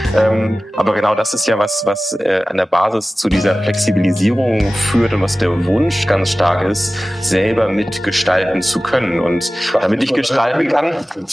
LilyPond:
<<
  \new Staff \with { instrumentName = "Clean electric guitar" } { \time 12/8 \key g \minor \tempo 4. = 44 g'4 c''8 d''8 d''4 r4. ees''4 r8 | r1. | }
  \new Staff \with { instrumentName = "Tonewheel organ" } { \time 12/8 \key g \minor <f bes a'>4 r2. r8 <ges c' aes'>4. | <fis b bes'>8 <f bes a'>1~ <f bes a'>4. | }
  \new Staff \with { instrumentName = "Fingered electric bass" } { \clef bass \time 12/8 \key g \minor g,4 r2. r8 aes,4. | g,,1. | }
  \new DrumStaff \with { instrumentName = "Drums" } \drummode { \time 12/8 <cymc hh bd>4. r4. r4. <hh bd sn>8 hh8 hh8 | <cymc bd>4. r4. r4. r4. | }
>>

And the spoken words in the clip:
Ähm, aber genau das ist ja was, was äh, an der Basis zu dieser Flexibilisierung führt und was der Wunsch ganz stark ist, selber mitgestalten zu können. Und damit ich gestalten kann.